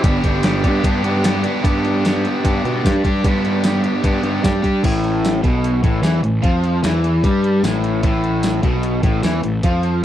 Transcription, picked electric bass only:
0.04 G1
0.24 G1
0.64 G2
0.84 G2
1.64 G2
2.45 G2
2.65 B2
2.85 G2
3.05 G2
3.25 G2
4.05 G2
4.24 G2
4.44 G2
4.64 G3
4.84 A1
5.44 B1
5.84 A1
6.04 E2
6.23 A1
6.44 F2
6.84 E2
7.24 G2
7.63 A1
8.03 A1
8.63 B1
9.03 A1
9.24 E2
9.44 A1
9.63 F2

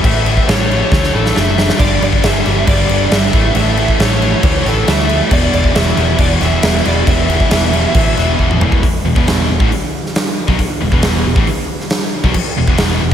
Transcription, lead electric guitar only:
0.05 E5
0.27 E5
0.48 C#5
0.92 C#5
1.15 A4
1.35 E5
1.79 D5
2.03 D5
2.25 E5
2.69 D5
3.14 E5
3.57 E5
4.01 C#5
4.44 C#5
4.69 A4
4.88 E5
5.33 D5
5.54 D5
5.76 E5
6.21 D5
6.42 E5
6.87 D5
7.08 E5

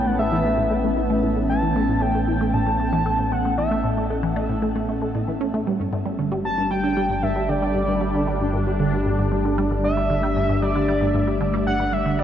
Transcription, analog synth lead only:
0.06 F#5
0.19 E5
1.49 A5
2.01 G5
2.53 A5
3.32 F#5
3.58 E5
6.45 A5
6.71 G5
7.23 E5
7.49 D5
9.84 E5
10.62 D5
11.67 F#5
11.93 E5
12.19 D5

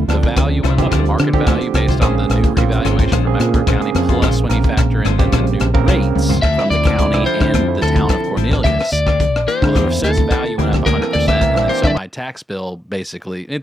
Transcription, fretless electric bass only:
0.08 D2
0.36 D2
0.63 C2
0.92 D2
1.19 D3
1.47 D2
1.61 muted fretless electric bass stroke
1.74 C2
2.02 A#1
2.29 A#1
2.57 A#1
2.84 G#1
3.12 A#1
3.39 A#2
3.67 A#1
3.94 F2
4.22 A#1
4.49 A#1
4.78 A#1
5.05 G#1
5.32 A#1
5.60 A#1
5.88 C2
6.15 C#2
6.43 D2
6.70 D2
7.13 C2
7.41 D3
7.54 F2
7.82 D2
8.37 A1
8.64 D2
8.92 D2
9.34 A#1
9.62 D3
9.75 E2
10.02 D2
10.58 D2
10.86 D2
11.14 D2
11.56 A#1
11.83 D3

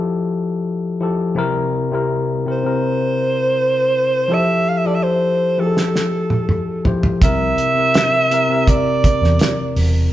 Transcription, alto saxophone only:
2.51 C5
4.34 E5
4.69 F5
4.77 E5
4.87 D5
4.95 E5
5.03 C5
5.60 A4
7.23 E5
8.69 D5

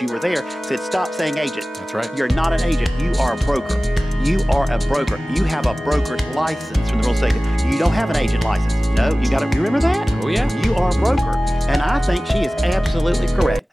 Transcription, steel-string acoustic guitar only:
2.30 E2
2.58 B3
2.86 D#3
3.41 E2
3.69 G#3
3.97 D#3
4.25 B3
4.53 E2
4.81 B3
5.08 D#3
5.64 E2
5.92 G#3
6.19 D#3
6.47 B3
6.74 A2
7.02 C#4
7.30 E3
7.86 A2
8.14 G#3
8.41 E3
8.69 C#4
8.97 A2
9.25 C#4
9.52 E3
10.08 A2
10.36 G#3
10.64 E3
10.91 C#4
11.19 E2
11.47 B3
11.75 D#3
12.31 E2
12.58 G#3
12.86 D#3
13.14 B3
13.41 E2

